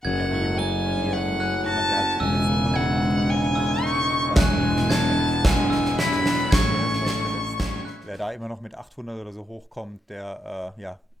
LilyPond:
<<
  \new Staff \with { instrumentName = "Glockenspiel" } { \time 4/4 \key fis \dorian \tempo 4 = 111 gis'''4 a''''4 r8 fis'''4 r8 | e'''4 gis'''4 r8 e'''4 r8 | fis'''4 gis'''4 r8 e'''4 r8 | gis'''4 a'''4 r8 fis'''4 r8 | }
  \new Staff \with { instrumentName = "Violin" } { \time 4/4 \key fis \dorian fis''4 gis''4 fis''4 a''4 | gis''4 fis''4 gis''4 cis'''8. r16 | gis''4 a''4 gis''4 b''4 | cis'''2. r4 | }
  \new Staff \with { instrumentName = "Clean electric guitar" } { \time 4/4 \key fis \dorian fis,8 a8 fis8 cis'8 a8 cis'8 fis'8 cis'8 | cis,8 cis8 gis,8 gis8 cis8 gis8 dis'8 gis8 | e,8 gis8 e8 b8 gis8 b8 e'8 b8 | a,8 cis'8 a8 e'8 cis'8 e'8 a'8 e'8 | }
  \new Staff \with { instrumentName = "Fingered electric bass" } { \clef bass \time 4/4 \key fis \dorian fis,,1 | e,,1 | e,,1 | a,,1 | }
  \new DrumStaff \with { instrumentName = "Drums" } \drummode { \time 4/4 r4 r4 r4 r4 | r4 r4 r4 r4 | <bd sn>8. sn16 sn4 <bd sn>8 sn16 sn16 sn16 sn16 sn8 | <bd sn>8. sn16 sn4 <bd sn>8 sn16 sn16 sn16 sn16 sn8 | }
>>